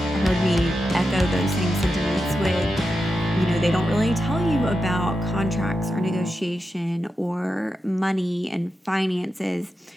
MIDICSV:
0, 0, Header, 1, 4, 480
1, 0, Start_track
1, 0, Key_signature, 0, "minor"
1, 0, Tempo, 625000
1, 199, Time_signature, 4, 2, 24, 8
1, 6520, End_track
2, 0, Start_track
2, 0, Title_t, "Overdriven electric guitar"
2, 0, Program_c, 0, 29
2, 0, Note_on_c, 0, 50, 91
2, 0, Note_on_c, 0, 57, 94
2, 0, Note_on_c, 0, 62, 96
2, 187, Note_off_c, 0, 50, 0
2, 190, Note_off_c, 0, 57, 0
2, 190, Note_on_c, 0, 45, 94
2, 194, Note_off_c, 0, 62, 0
2, 196, Note_on_c, 0, 52, 101
2, 198, Note_on_c, 0, 57, 102
2, 428, Note_off_c, 0, 45, 0
2, 431, Note_off_c, 0, 52, 0
2, 432, Note_off_c, 0, 57, 0
2, 434, Note_on_c, 0, 48, 85
2, 436, Note_on_c, 0, 55, 93
2, 440, Note_on_c, 0, 60, 91
2, 911, Note_off_c, 0, 48, 0
2, 911, Note_off_c, 0, 55, 0
2, 911, Note_on_c, 0, 43, 95
2, 914, Note_off_c, 0, 60, 0
2, 915, Note_on_c, 0, 50, 96
2, 922, Note_on_c, 0, 55, 108
2, 1389, Note_off_c, 0, 43, 0
2, 1391, Note_off_c, 0, 50, 0
2, 1394, Note_off_c, 0, 55, 0
2, 1406, Note_on_c, 0, 50, 92
2, 1409, Note_on_c, 0, 57, 90
2, 1411, Note_on_c, 0, 62, 105
2, 1876, Note_off_c, 0, 50, 0
2, 1878, Note_off_c, 0, 57, 0
2, 1879, Note_off_c, 0, 62, 0
2, 1889, Note_on_c, 0, 55, 86
2, 1894, Note_on_c, 0, 62, 90
2, 1896, Note_on_c, 0, 67, 100
2, 2118, Note_off_c, 0, 55, 0
2, 2121, Note_off_c, 0, 62, 0
2, 2122, Note_off_c, 0, 67, 0
2, 2123, Note_on_c, 0, 45, 96
2, 2136, Note_on_c, 0, 52, 108
2, 2152, Note_on_c, 0, 57, 108
2, 4811, Note_off_c, 0, 45, 0
2, 4824, Note_off_c, 0, 52, 0
2, 4840, Note_off_c, 0, 57, 0
2, 6520, End_track
3, 0, Start_track
3, 0, Title_t, "Picked electric bass"
3, 0, Program_c, 1, 34
3, 0, Note_on_c, 1, 38, 91
3, 177, Note_off_c, 1, 38, 0
3, 205, Note_on_c, 1, 33, 97
3, 426, Note_off_c, 1, 33, 0
3, 439, Note_on_c, 1, 36, 92
3, 889, Note_off_c, 1, 36, 0
3, 923, Note_on_c, 1, 31, 91
3, 1371, Note_off_c, 1, 31, 0
3, 1404, Note_on_c, 1, 38, 97
3, 1852, Note_off_c, 1, 38, 0
3, 1878, Note_on_c, 1, 43, 98
3, 2103, Note_off_c, 1, 43, 0
3, 2119, Note_on_c, 1, 33, 87
3, 4463, Note_off_c, 1, 33, 0
3, 6520, End_track
4, 0, Start_track
4, 0, Title_t, "Drums"
4, 203, Note_on_c, 9, 36, 111
4, 210, Note_on_c, 9, 49, 74
4, 280, Note_off_c, 9, 36, 0
4, 286, Note_off_c, 9, 49, 0
4, 442, Note_on_c, 9, 36, 113
4, 451, Note_on_c, 9, 49, 64
4, 519, Note_off_c, 9, 36, 0
4, 528, Note_off_c, 9, 49, 0
4, 689, Note_on_c, 9, 49, 78
4, 698, Note_on_c, 9, 38, 121
4, 766, Note_off_c, 9, 49, 0
4, 775, Note_off_c, 9, 38, 0
4, 923, Note_on_c, 9, 36, 118
4, 928, Note_on_c, 9, 49, 68
4, 1000, Note_off_c, 9, 36, 0
4, 1005, Note_off_c, 9, 49, 0
4, 1166, Note_on_c, 9, 49, 91
4, 1243, Note_off_c, 9, 49, 0
4, 1405, Note_on_c, 9, 36, 106
4, 1410, Note_on_c, 9, 49, 66
4, 1482, Note_off_c, 9, 36, 0
4, 1487, Note_off_c, 9, 49, 0
4, 1660, Note_on_c, 9, 38, 66
4, 1737, Note_off_c, 9, 38, 0
4, 1769, Note_on_c, 9, 48, 71
4, 1846, Note_off_c, 9, 48, 0
4, 1883, Note_on_c, 9, 45, 101
4, 1960, Note_off_c, 9, 45, 0
4, 2013, Note_on_c, 9, 43, 91
4, 2090, Note_off_c, 9, 43, 0
4, 2129, Note_on_c, 9, 49, 78
4, 2138, Note_on_c, 9, 38, 94
4, 2206, Note_off_c, 9, 49, 0
4, 2215, Note_off_c, 9, 38, 0
4, 6520, End_track
0, 0, End_of_file